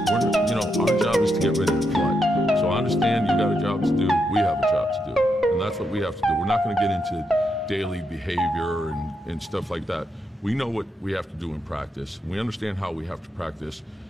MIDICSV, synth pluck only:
0, 0, Header, 1, 2, 480
1, 0, Start_track
1, 0, Tempo, 535714
1, 1742, Time_signature, 4, 2, 24, 8
1, 11489, End_track
2, 0, Start_track
2, 0, Title_t, "Synth pluck"
2, 0, Program_c, 0, 84
2, 64, Note_on_c, 0, 77, 96
2, 286, Note_off_c, 0, 77, 0
2, 304, Note_on_c, 0, 75, 102
2, 783, Note_on_c, 0, 72, 91
2, 797, Note_off_c, 0, 75, 0
2, 1023, Note_on_c, 0, 70, 79
2, 1030, Note_off_c, 0, 72, 0
2, 1469, Note_off_c, 0, 70, 0
2, 1747, Note_on_c, 0, 80, 102
2, 1968, Note_off_c, 0, 80, 0
2, 1987, Note_on_c, 0, 77, 97
2, 2226, Note_on_c, 0, 75, 93
2, 2231, Note_off_c, 0, 77, 0
2, 2705, Note_on_c, 0, 77, 93
2, 2718, Note_off_c, 0, 75, 0
2, 2936, Note_off_c, 0, 77, 0
2, 2947, Note_on_c, 0, 77, 83
2, 3391, Note_off_c, 0, 77, 0
2, 3668, Note_on_c, 0, 80, 110
2, 3775, Note_off_c, 0, 80, 0
2, 3907, Note_on_c, 0, 77, 101
2, 4146, Note_on_c, 0, 75, 101
2, 4152, Note_off_c, 0, 77, 0
2, 4626, Note_on_c, 0, 72, 89
2, 4638, Note_off_c, 0, 75, 0
2, 4865, Note_on_c, 0, 70, 75
2, 4871, Note_off_c, 0, 72, 0
2, 5310, Note_off_c, 0, 70, 0
2, 5585, Note_on_c, 0, 79, 105
2, 5824, Note_on_c, 0, 77, 99
2, 5830, Note_off_c, 0, 79, 0
2, 6056, Note_off_c, 0, 77, 0
2, 6066, Note_on_c, 0, 77, 100
2, 6546, Note_on_c, 0, 75, 82
2, 6558, Note_off_c, 0, 77, 0
2, 7228, Note_off_c, 0, 75, 0
2, 7506, Note_on_c, 0, 80, 84
2, 10924, Note_off_c, 0, 80, 0
2, 11489, End_track
0, 0, End_of_file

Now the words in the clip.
We're, you know, our job is to get ready to play. So I understand you got a job to do. We have a job to do, and that's what we have to do. We're not going to get into daily behavior and, and stuff like that. We know what we have to do in practice. We understand how we have to practice,